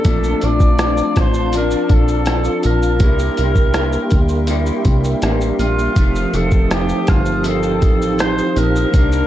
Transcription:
Already playing: A4
0.04 A#1 A#2 F3 A3 C4 D4 F4 D5 F5 A5, kick, closed hi-hat, shaker
0.09 A5
0.24 shaker
0.41 A#1 F3 A3 D4 D5, closed hi-hat, shaker
0.60 kick, shaker
0.79 cross-stick, closed hi-hat, shaker
0.97 shaker
1.16 A1, kick, cross-stick, closed hi-hat, shaker
1.20 C5
1.34 shaker
1.53 F3, closed hi-hat, shaker
1.57 D4 A#4
1.71 shaker
1.89 A#1, kick, closed hi-hat, shaker
1.94 A4
2.08 shaker
2.26 cross-stick, closed hi-hat, shaker
2.44 shaker
2.63 A#1 A#4, closed hi-hat, shaker
2.82 shaker
2.99 C2 C3 G3 A#3 D4 D#4 A#4 E5 G5 C6, kick, closed hi-hat, shaker
3.03 A#3 E4 G4
3.08 E5
3.19 shaker
3.37 C2 G3 A#3 E4, closed hi-hat, shaker
3.56 kick, shaker
3.74 cross-stick, closed hi-hat, shaker
3.93 shaker
4.11 D2, kick, closed hi-hat, shaker
4.29 shaker
4.47 C3 G3 A#3 E4, closed hi-hat, shaker
4.66 shaker
4.85 C2, kick, closed hi-hat, shaker
5.04 shaker
5.22 A1 C3 G3 A#3, cross-stick, closed hi-hat, shaker
5.41 shaker
5.59 A#1 F4, closed hi-hat, shaker
5.79 shaker
5.95 F1 F2 D#3 F3 A3 C4 D#4 C5 F5 A5 D#6, kick, closed hi-hat, shaker
6.00 C4 G4
6.15 shaker
6.33 F1 A3 C4 A4, closed hi-hat, shaker
6.37 D#3
6.51 kick, shaker
6.71 G4, cross-stick, closed hi-hat, shaker
6.89 shaker
7.07 G1 F4, kick, cross-stick, closed hi-hat, shaker
7.26 shaker
7.43 F2 D#3 A4, closed hi-hat, shaker
7.49 C4
7.63 shaker
7.82 A1, kick, closed hi-hat, shaker
8.02 shaker
8.19 C5, cross-stick, closed hi-hat, shaker
8.38 shaker
8.56 A#1 A#4, closed hi-hat, shaker
8.76 shaker
8.91 C2 C3 A#3 D4 D#4 D5 A#5 D6, kick, closed hi-hat, shaker
8.96 A#3 D4 G4
9.12 shaker

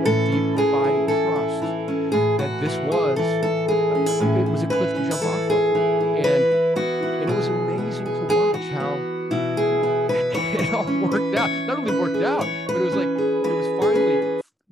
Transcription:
Already playing: E3 C#4 E4
0.05 A2 A4
0.32 C#4
0.56 E3 G#4
0.84 E4
1.08 E3 A4
1.36 E4
1.62 E3 E4
1.88 C#4
2.12 A2 G#4
2.39 F#4
2.66 E3
2.92 G#4
3.16 E3 A4
3.43 A4
3.68 E3 G#4
3.95 C#4
4.06 E4
4.20 A2 C#4 E4
4.46 E4
4.70 E3 B4
4.96 C#4
5.11 E4
5.22 E3 A4
5.50 G#4
5.75 E3 E4
6.00 E4
6.24 E3 B4
6.51 E4
6.76 B3 F#4
7.03 E4
7.27 B2 G#4
7.78 B3 G#4
8.06 G#4
8.29 E3 G#4
8.54 F#4
8.80 B3
9.31 B2 E4
9.57 G#4
9.83 B3 E4
10.09 B4
10.35 E3 C#5
10.59 C#5
10.87 C#4
11.12 B4
11.36 E3 C#5
11.88 C#4 B4
12.14 G#4
12.39 E3 C#5
12.69 B4
12.92 C#4
13.18 G#4
13.44 E3 B4
13.82 G#4
13.94 C#4 B4
14.22 G#4

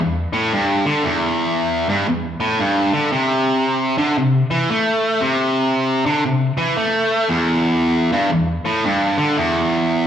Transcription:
0.00 E2
0.33 A2
0.53 G2
0.86 D3
1.04 E2
1.89 G2
2.08 E2
2.40 A2
2.60 G2
2.93 D3
3.12 C3
3.98 D3
4.18 C3
4.51 E3
4.70 A3
5.21 C3
6.06 D3
6.26 C3
6.58 E3
6.77 A3
7.28 E2
8.12 G2
8.32 E2
8.65 A2
8.85 G2
9.18 D3
9.37 E2

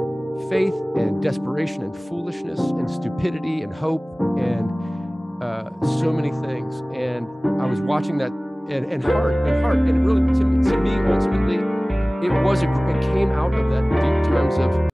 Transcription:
Already playing: C3 D#3 A#3 G4 A#4
0.54 A4
0.94 D#3 G3 D4 G4
2.57 D3 F3 C4
4.20 G2 F3 A#3
5.82 C3 D#3 A#3
7.44 D#3 G3 D4
9.04 D2 D3 D4 F4
9.08 A4 C5
9.48 D4
9.71 C4
10.28 C4
10.66 G1 G3 A#3 D4 F4
10.70 A4 A#4
11.05 G3 D4 F4
11.10 G4 A4
11.32 A#1 A3
11.90 A1 G3
12.25 C3 F#3
12.30 C2 G3 C4 D#4 A#4
12.35 D5
12.94 A#3
13.52 A3
13.91 D#2 D#3 G3 D#4 F4
13.95 G4 D5
14.30 D#3 D#4 F4
14.34 F#4 C5
14.41 G4
14.57 F2
14.74 D#2

